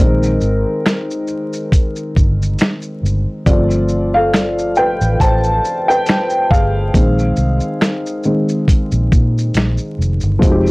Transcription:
0.00 0.37 A#1 loud
0.00 3.42 D#3 medium
0.00 3.43 G#3 medium
0.00 3.43 C4 medium
0.00 1.26 D#4 medium
0.00 1.25 A#4 loud
0.23 shaker soft
0.41 0.63 G#1 medium
0.41 shaker soft
0.86 finger snap medium
0.86 snare loud
0.86 closed hi-hat medium
0.86 shaker medium
1.11 shaker soft
1.28 shaker soft
1.53 shaker medium
1.72 kick medium
1.72 closed hi-hat medium
1.72 shaker medium
1.96 shaker medium
2.16 2.54 G1 loud
2.16 kick medium
2.16 shaker soft
2.42 shaker soft
2.59 finger snap medium
2.59 snare loud
2.59 closed hi-hat medium
2.59 shaker medium
2.82 shaker soft
3.03 3.24 G1 medium
3.03 shaker medium
3.46 4.97 G1 medium
3.46 4.73 F3 medium
3.46 4.73 A3 medium
3.46 4.73 C4 medium
3.46 4.11 F4 medium
3.46 4.10 D5 medium
3.46 kick loud
3.46 closed hi-hat medium
3.46 shaker medium
3.71 shaker soft
3.89 shaker soft
4.14 4.74 A4 medium
4.14 4.73 F5 loud
4.33 finger snap medium
4.33 snare loud
4.33 closed hi-hat medium
4.33 shaker medium
4.59 shaker soft
4.75 4.88 B4 medium
4.75 4.87 G5 medium
4.75 shaker soft
5.01 5.18 A1 medium
5.01 shaker medium
5.20 5.58 A1 medium
5.20 5.85 C5 medium
5.20 5.84 A5 loud
5.20 kick medium
5.20 closed hi-hat medium
5.20 shaker medium
5.44 shaker soft
5.65 shaker soft
5.88 6.47 B4 medium
5.88 6.47 G5 loud
5.88 shaker soft
6.06 finger snap medium
6.06 snare loud
6.06 closed hi-hat medium
6.06 shaker soft
6.30 shaker soft
6.51 6.89 G1 medium
6.51 7.34 G#4 medium
6.51 7.33 F5 loud
6.51 kick loud
6.51 shaker medium
6.94 7.32 A#1 loud
6.94 7.54 D#3 medium
6.94 7.54 G#3 medium
6.94 7.54 C4 medium
6.94 kick loud
6.94 closed hi-hat medium
6.94 shaker medium
7.19 shaker soft
7.37 7.59 C2 medium
7.37 shaker soft
7.60 shaker soft
7.81 finger snap medium
7.81 snare loud
7.81 closed hi-hat medium
7.81 shaker medium
8.06 shaker soft
8.24 8.64 D#3 soft
8.24 8.64 G#3 soft
8.24 8.65 C4 medium
8.24 shaker soft
8.49 shaker medium
8.68 kick medium
8.68 closed hi-hat medium
8.68 shaker medium
8.92 9.09 A#1 loud
8.92 shaker soft
9.12 9.50 A#2 loud
9.12 kick medium
9.12 shaker soft
9.38 shaker soft
9.54 9.76 A#1 medium
9.54 finger snap medium
9.54 snare loud
9.54 closed hi-hat medium
9.54 shaker medium
9.78 shaker soft
9.99 10.20 F1 medium
9.99 shaker medium
10.21 10.40 G1 medium
10.21 shaker medium
10.39 10.71 F1 medium
10.39 10.71 F3 medium
10.39 10.71 G#3 medium
10.39 10.71 C4 medium
10.39 kick loud
10.39 closed hi-hat medium
10.39 shaker medium
10.44 10.71 D#4 medium
10.44 10.51 F#4 medium
10.52 10.71 G4 medium
10.67 shaker soft

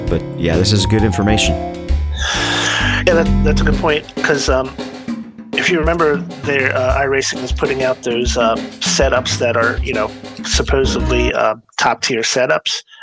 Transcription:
0.00 0.50 F3 medium
0.00 0.50 C#4 soft
0.00 0.51 D#4 medium
0.00 0.51 C5 medium
0.07 0.51 C#3 medium
0.07 kick soft
0.07 ride soft
0.52 0.97 G#2 medium
0.52 0.80 F3 medium
0.52 0.80 C#4 medium
0.52 0.80 D#4 soft
0.52 0.81 C5 medium
0.52 kick soft
0.52 snare soft
0.52 hi-hat pedal medium
0.52 ride medium
0.79 0.88 A#5 medium
0.83 kick soft
0.91 0.99 G5 medium
0.98 1.43 F2 medium
0.98 1.14 G#5 medium
0.98 kick soft
0.98 ride soft
1.12 1.28 F5 medium
1.22 1.33 G5 loud
1.28 1.86 F3 medium
1.28 1.86 C#4 medium
1.28 1.87 D#4 medium
1.28 1.87 C5 medium
1.28 kick medium
1.35 1.43 E5 medium
1.44 1.88 D#2 medium
1.44 1.64 F5 medium
1.44 kick soft
1.44 hi-hat pedal medium
1.44 ride medium
1.74 ride soft
1.88 2.18 D2 medium
1.88 kick soft
1.88 snare soft
1.88 ride medium
2.20 muted upright bass stroke soft
2.20 kick soft
2.34 2.79 A1 medium
2.34 2.63 F3 medium
2.34 2.63 C4 soft
2.34 2.64 D4 soft
2.34 2.64 A4 medium
2.34 kick soft
2.34 hi-hat pedal medium
2.34 ride medium
2.65 ride soft
2.80 3.25 G1 medium
2.80 kick soft
2.80 ride medium
3.11 3.69 G3 medium
3.11 3.69 B3 medium
3.11 3.69 F4 medium
3.11 3.69 A4 medium
3.11 snare soft
3.11 ride soft
3.26 3.70 F1 medium
3.26 kick soft
3.26 hi-hat pedal soft
3.26 ride medium
3.57 snare soft
3.72 3.86 A1 medium
3.72 snare medium
3.87 snare soft
4.02 snare soft
4.16 snare medium
4.16 hi-hat pedal medium
4.33 snare medium
4.48 kick medium
4.64 snare soft
4.78 snare medium
4.92 snare soft
5.07 hi-hat pedal medium
5.07 high tom medium
5.23 high tom soft
5.38 high tom soft
5.53 snare medium
5.68 mid tom medium
5.83 kick medium
5.98 snare soft
5.98 hi-hat pedal soft
6.14 mid tom medium
6.29 snare soft
6.43 floor tom medium
6.59 snare soft
6.75 snare soft
6.89 kick medium
6.89 hi-hat pedal medium
7.35 snare medium
7.50 kick medium
7.65 snare medium
7.80 snare medium
7.80 hi-hat pedal medium
8.10 high tom medium
8.26 kick medium
8.40 high tom medium
8.55 snare medium
8.71 hi-hat pedal medium
8.86 mid tom medium
9.02 kick medium
9.16 floor tom medium
9.31 floor tom loud
9.61 snare medium
9.61 hi-hat pedal medium
9.77 kick medium
9.93 snare medium
10.07 snare soft
10.23 snare soft
10.39 high tom medium
10.53 kick medium
10.53 hi-hat pedal medium
10.69 kick medium
10.83 10.97 G#2 medium
10.83 10.97 F#3 medium
10.83 10.98 B3 medium
10.83 10.98 C#4 medium
10.83 10.98 A#4 medium
10.83 kick medium
10.99 11.30 B1 medium
10.99 11.30 D#4 medium
10.99 kick medium
10.99 crash medium

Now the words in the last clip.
But yeah, this is good information. Yeah, that, that's a good point because um, if you remember, their uh, iRacing is putting out those uh, setups that are you know supposedly uh, top tier setups,